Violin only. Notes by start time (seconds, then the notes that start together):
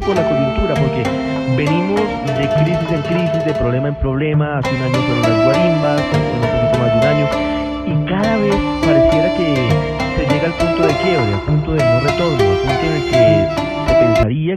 Already playing: G5
0.11 A#4
0.16 A4
0.77 A#4
1.07 C5
1.96 A#4
2.25 A4
4.63 C5
4.94 D5
5.23 E5
5.54 D5
5.60 C5
5.67 D5
6.12 A#4
6.42 A4
6.71 A4
7.30 D5
8.20 C5
8.49 D5
9.09 D5
9.69 A#4
9.99 C5
10.28 D5
10.59 E5
10.88 F5
11.78 E5
12.08 F5
12.38 G5
12.68 F5
13.50 E5
13.56 D5
13.86 E5